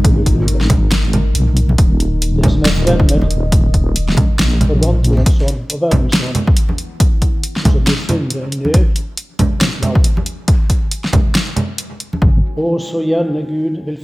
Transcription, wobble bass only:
X:1
M:4/4
L:1/8
Q:"Swing 16ths" 1/4=138
K:G#m
V:1 name="Wobble bass" clef=bass
G,,, G,,,2 G,,,3 B,,,2 | D,,,6 D,,,2- | D,,, D,,,2 z A,,,4 | z8 |
z8 | z8 | z8 | G,,, z6 z |]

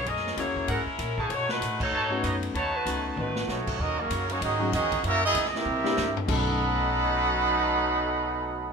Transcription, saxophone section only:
X:1
M:4/4
L:1/8
Q:"Swing" 1/4=193
K:Bmix
V:1 name="Saxophone section"
[CG^Ad]2 [^A,EGc]2 [G,CEA]3 [E,A,CG] | [A,DFc] [A,DFB]2 [DFAc]4 z | [A,DFc] [A,DFB]2 z [A,DFB]3 z | z8 |
z8 | z8 | z8 |]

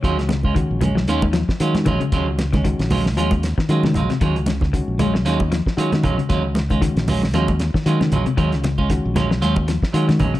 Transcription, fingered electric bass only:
X:1
M:4/4
L:1/16
Q:"Swing 16ths" 1/4=115
K:Ebm
V:1 name="Fingered electric bass" clef=bass
E,, D,,4 B,,,3 E,,3 z E,2 B,,, z | E,, D,,4 B,,,3 E,,3 z E,2 B,,, z | E,, D,,4 B,,,3 E,,3 z E,2 B,,, z | E,, D,,4 B,,,3 E,,3 z E,2 B,,, z |
E,, D,,4 B,,,3 E,,3 z E,2 B,,, z |]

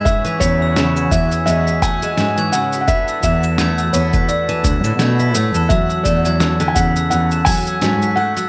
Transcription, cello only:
X:1
M:4/4
L:1/16
Q:"Swing 16ths" 1/4=85
K:Emix
V:1 name="Cello" clef=bass
z2 E,,3 z E,, z E,, z3 G,, z3 | z2 E,,3 z E,, z3 D,, A,, B,,2 A,, E,, | z2 E,,3 z E,, z E,, z3 G,, z3 |]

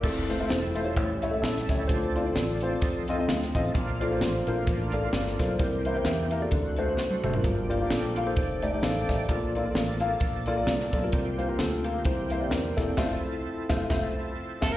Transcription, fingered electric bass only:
X:1
M:4/4
L:1/8
Q:"Swing" 1/4=130
K:F
V:1 name="Fingered electric bass" clef=bass
F,,,2 E,,,2 A,,,2 B,,, ^C,, | D,,2 A,,,2 F,,2 D,, A,,, | B,,,2 A,,, B,,, A,,,2 G,,, =B,,, | C,,2 E,,2 D,,2 C,, ^F,,, |
G,,,2 B,,,2 F,,,2 A,,, A,,, | B,,,2 A,,,2 B,,,2 C,, =B,,, | C,,2 D,,2 C,,2 E,, E,,, | F,,, z2 F,,, F,,, z2 F,,, |]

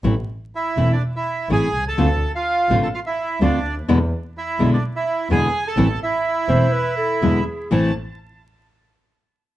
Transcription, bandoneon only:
X:1
M:4/4
L:1/16
Q:1/4=125
K:Am
V:1 name="Bandoneon"
z4 [Ee]3 [Dd]2 [Ee]3 [^G^g]3 [Aa]- | [Aa]3 [Ff]4 [Aa] [Ff] [Ee]3 [Dd]3 z | z4 [Ee]3 [Dd]2 [Ee]3 [^G^g]3 [Aa]- | [Aa]2 [Ee]12 z2 |
a2 z12 z2 |]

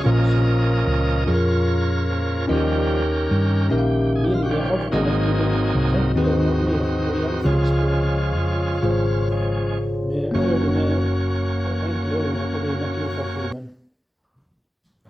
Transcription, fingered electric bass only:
X:1
M:6/8
L:1/8
Q:3/8=48
K:F#
V:1 name="Fingered electric bass" clef=bass
A,,,2 C,, E,,3 | D,,2 =G,, A,,,3 | G,,,2 ^B,,, D,,3 | C,,2 E,, G,,,3 |
F,,,6 |]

